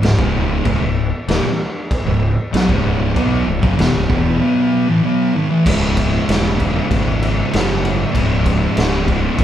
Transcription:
0.02 fingered electric bass C#1, distorted electric guitar C#2 G#2, snare, crash
0.19 fingered electric bass C#1, distorted electric guitar C#2 G#2 C#3, kick
0.65 fingered electric bass C#1, distorted electric guitar C#2 G#2, kick, crash
0.81 fingered electric bass C#1, distorted electric guitar C#2 G#2
1.28 fingered electric bass D#1, distorted electric guitar D#2 A#2, snare, crash
1.45 muted fingered electric bass stroke, muted distorted electric guitar stroke
1.91 kick, crash
2.06 fingered electric bass C#1, distorted electric guitar C#2 G#2
2.53 fingered electric bass B1, distorted electric guitar B2 F#3, snare, crash
2.69 fingered electric bass C#1, distorted electric guitar C#2 G#2 C#3, kick
3.16 fingered electric bass B1, distorted electric guitar B2 F#3 B3, kick, crash
3.46 fingered electric bass C#1, distorted electric guitar C#2 G#2
3.62 fingered electric bass F#1, distorted electric guitar F#2 C#3, kick
3.77 fingered electric bass E1, distorted electric guitar E2 B2, snare, crash
3.93 fingered electric bass C#1, distorted electric guitar C#2 G#2
4.08 fingered electric bass E1, distorted electric guitar E2 B2 E3, kick
4.39 distorted electric guitar B2 F#3 B3
4.88 distorted electric guitar A2 E3
5.02 distorted electric guitar B2 F#3 B3
5.33 distorted electric guitar G#2 D#3
5.49 distorted electric guitar A2 E3
5.65 fingered electric bass C#1, distorted electric guitar C#2 G#2, kick, crash
5.69 distorted electric guitar C#3
5.97 kick, crash
6.28 fingered electric bass E1, snare, crash
6.58 distorted electric guitar C#2 G#2 C#3, kick, crash
6.90 fingered electric bass G#1, kick, crash
7.23 crash
7.51 fingered electric bass F#1, distorted electric guitar C#2 G#2 C#3, snare, crash
7.85 crash
8.13 fingered electric bass C#1, distorted electric guitar C#2 G#2 C#3, kick, crash
8.46 kick, crash
8.77 fingered electric bass C#1, snare, crash
9.06 distorted electric guitar C#2 G#2 C#3, kick, crash
9.38 fingered electric bass E1, kick, crash

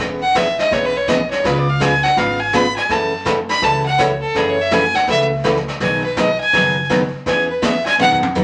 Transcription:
0.00 upright bass E1, steel-string acoustic guitar E3 B3 C#4 G#4
0.22 fiddle F#5
0.35 steel-string acoustic guitar E3 B3 C#4 G#4, fiddle E5, kick, snare, hi-hat pedal
0.59 fiddle D#5, snare
0.71 upright bass B1, steel-string acoustic guitar E3 B3 C#4 G#4, fiddle C#5, brush sweep, kick, snare
0.85 fiddle B4
0.97 fiddle C#5
1.08 steel-string acoustic guitar E3 B3 C#4 G#4, fiddle D#5, kick, snare, hi-hat pedal
1.30 fiddle C#5, snare
1.44 upright bass C#2, steel-string acoustic guitar C#3 G#3 B3 F4 G#4, fiddle B4, brush sweep, kick, snare
1.58 fiddle D5
1.70 fiddle F5
1.80 steel-string acoustic guitar C#3 G#3 B3 F4 G#4, fiddle G#5, kick, snare, hi-hat pedal
2.03 fiddle F#5, snare
2.16 upright bass G#1, steel-string acoustic guitar C#3 G#3 B3 F4 G#4, fiddle F5, brush sweep, kick, snare
2.40 fiddle G#5
2.53 steel-string acoustic guitar C#3 G#3 B3 F4 G#4, fiddle B5, kick, snare, hi-hat pedal
2.76 fiddle G#5, snare
2.89 upright bass F#2, steel-string acoustic guitar C#3 E3 A3 C#4 F#4, fiddle A5, brush sweep, kick, snare
3.25 steel-string acoustic guitar C#3 E3 A3 C#4 F#4, kick, snare, hi-hat pedal
3.49 fiddle B5, snare
3.61 upright bass C#2, steel-string acoustic guitar C#3 E3 A3 C#4 F#4, fiddle A5, brush sweep, kick, snare
3.86 fiddle F#5
3.98 steel-string acoustic guitar C#3 E3 A3 C#4 F#4, fiddle C#5, kick, snare, hi-hat pedal
4.21 fiddle A4
4.35 upright bass F#2, steel-string acoustic guitar C#3 E3 A3 C#4 F#4, fiddle G#4, brush sweep, kick, snare
4.49 fiddle C#5
4.61 fiddle E5
4.71 steel-string acoustic guitar C#3 E3 A3 C#4 F#4, fiddle G#5, kick, snare, hi-hat pedal
4.94 fiddle F#5, snare
5.07 upright bass C#2, steel-string acoustic guitar C#3 E3 A3 C#4 F#4, fiddle E5, brush sweep, kick, snare
5.44 steel-string acoustic guitar C#3 E3 A3 C#4 F#4, kick, snare, hi-hat pedal
5.56 snare
5.68 snare
5.80 upright bass B1, steel-string acoustic guitar B2 D#3 F#3 B3 D#4 G#4, fiddle G#5, brush sweep, kick, snare
6.05 fiddle B4
6.17 steel-string acoustic guitar B2 D#3 F#3 B3 D#4 G#4, fiddle D#5, kick, snare, hi-hat pedal
6.40 fiddle G#5
6.53 upright bass F#1, steel-string acoustic guitar B2 D#3 F#3 B3 D#4 G#4, brush sweep, kick, snare
6.89 steel-string acoustic guitar B2 D#3 F#3 B3 D#4 G#4, kick, snare, hi-hat pedal
7.26 upright bass E2, steel-string acoustic guitar E3 B3 C#4 G#4, fiddle G#5, brush sweep, kick, snare
7.49 fiddle B4
7.62 steel-string acoustic guitar E3 B3 C#4 G#4, fiddle E5, kick, snare, hi-hat pedal
7.85 fiddle G#5, snare
7.99 upright bass B1, steel-string acoustic guitar B2 D#3 F#3 B3 D#4 G#4, fiddle F#5, high tom
8.11 floor tom
8.23 high tom
8.35 steel-string acoustic guitar B2 D#3 F#3 B3 D#4 G#4, floor tom, hi-hat pedal

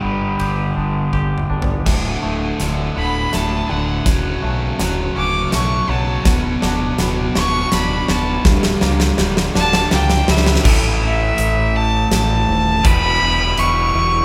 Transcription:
Already playing: clean electric guitar G2, overdriven electric guitar G2 D3 G3 B3 D4 G4
0.03 fingered electric bass G1, clean electric guitar B3
0.40 fingered electric bass G1, clean electric guitar G4, ride
0.76 fingered electric bass G1, clean electric guitar D4
1.13 fingered electric bass G1, clean electric guitar G4, kick
1.38 mid tom
1.50 fingered electric bass G1, clean electric guitar D4
1.62 floor tom
1.86 fingered electric bass D1, distorted electric guitar D2 A2 D3, clean electric guitar D2, kick, snare, crash
2.22 fingered electric bass D1, distorted electric guitar D2 A2 D3, clean electric guitar A3
2.59 fingered electric bass D1, distorted electric guitar D2 A2 D3, clean electric guitar D3, snare, closed hi-hat
2.95 fingered electric bass D1, distorted electric guitar D2 A2 D3, clean electric guitar B3, violin B5
3.32 fingered electric bass D1, distorted electric guitar D2 A2 D3, clean electric guitar A3, violin A5, snare, closed hi-hat
3.69 fingered electric bass D1, distorted electric guitar D2 A2 D3, clean electric guitar D3, violin F#5
4.05 fingered electric bass D1, distorted electric guitar F#2 C#3 F#3, clean electric guitar F#2, kick, snare, closed hi-hat
4.42 fingered electric bass B1, distorted electric guitar F#2 C#3 F#3, clean electric guitar A3
4.79 fingered electric bass D1, distorted electric guitar F#2 C#3 F#3, clean electric guitar F#3, snare, closed hi-hat
5.15 fingered electric bass D1, distorted electric guitar F#2 C#3 F#3, clean electric guitar C#4, violin D6
5.51 fingered electric bass B1, distorted electric guitar F#2 C#3 F#3, clean electric guitar A3, violin C#6, snare, closed hi-hat
5.88 fingered electric bass B1, distorted electric guitar F#2 C#3 F#3, clean electric guitar F#3, violin A5
6.24 fingered electric bass D1, distorted electric guitar B2 F#3 B3, clean electric guitar B2, kick, snare, closed hi-hat
6.61 fingered electric bass D1, distorted electric guitar B2 F#3 B3, clean electric guitar D4, snare
6.98 fingered electric bass D1, distorted electric guitar B2 F#3 B3, clean electric guitar B3, snare, closed hi-hat
7.34 fingered electric bass D1, distorted electric guitar B2 F#3 B3, clean electric guitar F#4, violin C#6, snare
7.71 fingered electric bass D1, distorted electric guitar B2 F#3 B3, clean electric guitar D4, violin B5, snare, closed hi-hat
8.08 fingered electric bass D1, distorted electric guitar B2 F#3 B3, clean electric guitar B3, violin A5, snare
8.44 fingered electric bass D1, distorted electric guitar G2 D3 G3, clean electric guitar G2, kick, snare
8.63 snare
8.81 fingered electric bass C#2, distorted electric guitar G2 D3 G3, clean electric guitar A#3, snare
9.00 snare
9.18 fingered electric bass D1, distorted electric guitar G2 D3 G3, clean electric guitar G3, snare
9.37 snare
9.54 fingered electric bass D1, distorted electric guitar G2 D3 G3, clean electric guitar D4, violin A5, snare
9.73 snare
9.91 fingered electric bass C#2, distorted electric guitar G2 D3 G3, clean electric guitar A#3, violin G5, snare
10.10 snare
10.27 fingered electric bass C#2, distorted electric guitar G2 D3 G3, clean electric guitar G3, violin E5, snare
10.37 snare
10.46 snare
10.56 snare
10.64 fingered electric bass A1, overdriven electric guitar A2 E3 A3 C#4 E4 A4, kick, crash
11.03 violin E5
11.38 fingered electric bass A1, closed hi-hat
11.76 violin A5
12.11 fingered electric bass A1, violin A5, snare, closed hi-hat
12.48 fingered electric bass D#1
12.83 fingered electric bass E1, overdriven electric guitar E2 B2 E3 G3 B3 E4, violin B5, kick, closed hi-hat
13.21 fingered electric bass E1
13.58 fingered electric bass E1, violin C#6, closed hi-hat
13.95 fingered electric bass E1

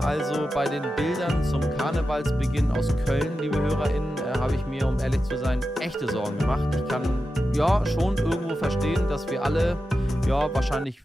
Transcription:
Already playing: synth keys G3 G4 B4 C5 D5
0.02 synth keys D5, low conga, shaker
0.19 balafon B4, synth keys F#5, high bongo
0.34 synth keys E5, low bongo, shaker
0.51 balafon B4, shaker
0.66 synth keys G5, cross-stick, high bongo, shaker
0.83 balafon A4, synth keys A5
0.98 balafon B4, synth keys B5, cross-stick, low conga, shaker
1.15 low bongo, shaker
1.27 fingered electric bass D2, synth keys D3 A3 F#4, balafon A4, kick, low conga, shaker
1.32 synth keys D5
1.62 balafon B4, high bongo, shaker
1.79 balafon A4, cross-stick, low bongo, shaker
1.93 kick, high bongo, shaker
2.25 fingered electric bass B1, balafon A4, shaker
2.43 shaker
2.57 fingered electric bass A1, kick, low conga, shaker
2.75 balafon B4, high bongo
2.89 kick, low bongo, shaker
3.06 fingered electric bass A1, balafon B4, shaker
3.21 cross-stick, high bongo, shaker
3.39 balafon A4
3.51 fingered electric bass G1, synth keys G3 G4 A#4, balafon B4, cross-stick, low conga, shaker
3.56 synth keys D5
3.60 synth keys B4
3.70 low bongo, shaker
3.85 balafon A4, kick, low conga, shaker
4.17 balafon B4, high bongo, shaker
4.34 fingered electric bass G1, balafon A4, cross-stick, low bongo, shaker
4.49 kick, high bongo, shaker
4.80 fingered electric bass B1, balafon A4, kick, shaker
4.99 shaker
5.12 kick, low conga, shaker
5.30 balafon B4, high bongo
5.45 kick, low bongo, shaker
5.62 balafon B4, shaker
5.76 cross-stick, high bongo, shaker
5.94 balafon A4
6.08 balafon B4, cross-stick, low conga, shaker
6.25 low bongo, shaker
6.38 fingered electric bass D2, synth keys D3 A3 F#4, balafon A4, kick, low conga, shaker
6.43 synth keys D5
6.72 balafon B4, high bongo, shaker
6.90 balafon A4, cross-stick, low bongo, shaker
7.04 kick, high bongo, shaker
7.35 fingered electric bass B1, balafon A4, shaker
7.54 shaker
7.68 fingered electric bass A1, kick, low conga, shaker
7.86 balafon B4, high bongo
8.00 kick, low bongo, shaker
8.17 fingered electric bass A1, balafon B4, shaker
8.32 cross-stick, high bongo, shaker
8.49 balafon A4
8.61 fingered electric bass G1, synth keys G3 G4 B4, balafon B4, cross-stick, low conga, shaker
8.66 synth keys D5
8.81 low bongo, shaker
8.96 balafon A4, kick, low conga, shaker
9.28 balafon B4, high bongo, shaker
9.45 fingered electric bass G1, balafon A4, cross-stick, low bongo, shaker
9.59 kick, high bongo, shaker
9.90 fingered electric bass B1, balafon G4, kick, cross-stick, shaker
10.09 low bongo, shaker
10.23 kick, low conga, shaker
10.41 balafon B4
10.55 synth keys G5, kick, low bongo, shaker
10.72 balafon A4, synth keys F#5, shaker

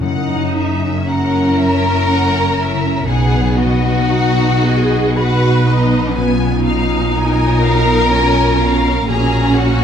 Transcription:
Already playing: harp A#3 F#4 C#5
0.00 double bass section F#1, timpani F#2, cello section F#2, harp F#2, french horn section C#4 E4, viola section D#4, violin section F#5
0.36 harp C#3
0.55 violin section E5
0.72 harp C#4
1.06 viola section C#4, harp F#4, violin section A#4 F#5, flute A#5
1.41 harp E5
1.59 violin section E5
1.74 harp C#5
2.08 harp E5, violin section F#5
2.40 harp F#4
2.58 violin section E5
2.73 harp C#3
3.07 double bass section B1, harp B2, cello section B2, viola section B3, french horn section B3 D#4, violin section G#4 F#5, flute G#5
3.41 harp F#3
3.56 violin section F#4 D#5, flute F#5
3.75 harp B3
4.09 viola section D#4, harp F#4, violin section F#5
4.44 harp D#5
4.63 viola section G#4, violin section D#5
4.81 harp B4
5.16 viola section F#4, violin section B4 F#5, harp D#5, flute B5
5.51 harp F#4
5.68 viola section D#4, violin section D#5
5.85 harp F#3
6.16 harp B2, viola section B3, french horn section C#4 F4, violin section G#5
6.49 harp B3
6.66 viola section D#4, violin section F5
6.82 harp C#4
7.15 harp F4, violin section A#4 G#5, flute A#5
7.47 harp C#5
7.64 violin section F5
7.80 harp F4
8.11 viola section C#4, harp C#5, violin section G#5
8.44 harp F4
8.60 violin section F5
8.76 harp B3
9.07 double bass section A#1, cello section A#2, harp A#2, viola section C#4, french horn section F#4, violin section G#4 A#5, flute G#5
9.40 harp A#3
9.55 violin section F#4 F#5, flute F#5
9.72 harp C#4

